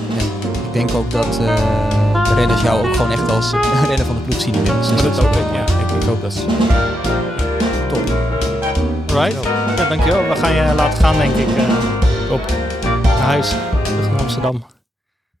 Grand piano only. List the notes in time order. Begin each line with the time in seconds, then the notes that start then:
0.43 D3 F#3 A#3 C4 F4
0.77 D3 F#3 A#3 C4 F4
1.24 F3 G3 A#3 D4 G4
2.48 F3 G#3 C4 D#4 F4
3.17 F3 A#3 B3 D4 G#4
4.54 F3 A#3 D4 D#4 G4
5.90 F3 A#3 D4 D#4 G4
7.04 F3 A#3 D4 D#4 G4
7.95 E3 G#3 A#3 C#4 D#4
8.76 D#3 A#3 B3 C#4 G4
10.34 D#3 G#3 B3 F#4 A#4
11.46 D3 F#3 A#3 C4 F4
12.83 F3 G3 A#3 D4 G4